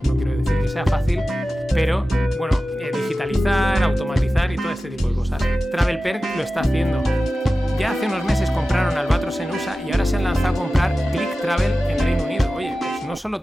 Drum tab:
HH |x-xxxxxxx-xxx-ox|x-xxxxoxx-xxx-ox|x-xxxxoxx-xxx-ox|x-xxxxoxx-xxx-ox|
SD |----r-------r-r-|----r-------r-r-|----r---r---r---|----r-------r-r-|
BD |----oo------o---|----oo------o---|----o-------o---|----o-------o---|